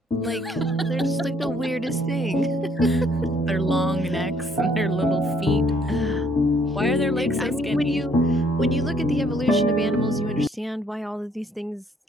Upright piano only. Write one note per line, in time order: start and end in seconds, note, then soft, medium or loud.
0.11 2.74 A2 soft
0.56 1.87 E3 soft
1.00 2.32 C#4 soft
1.44 3.19 E4 soft
1.89 3.22 E3 soft
2.33 3.66 C#4 soft
2.79 5.42 E2 soft
3.23 4.56 E3 soft
3.68 5.00 C#4 soft
4.13 5.42 E4 soft
4.58 5.44 E3 soft
4.58 4.99 F#5 soft
5.02 5.45 C#4 soft
5.02 5.43 E5 soft
5.46 8.10 D2 soft
5.91 7.24 A2 soft
6.36 7.69 D3 soft
6.80 8.10 F#3 soft
7.25 8.11 A2 soft
7.70 8.13 D3 soft
8.13 10.47 E2 soft
8.59 9.91 B2 soft
9.03 10.36 D3 soft
9.48 10.47 G#3 soft
9.92 10.47 B2 soft
10.37 10.47 D3 soft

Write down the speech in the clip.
Like they're just like the weirdest thing. their long necks and their little feet. Why are their legs so I mean, skinny? when you when you look at the evolution of animals, you understand why all of these things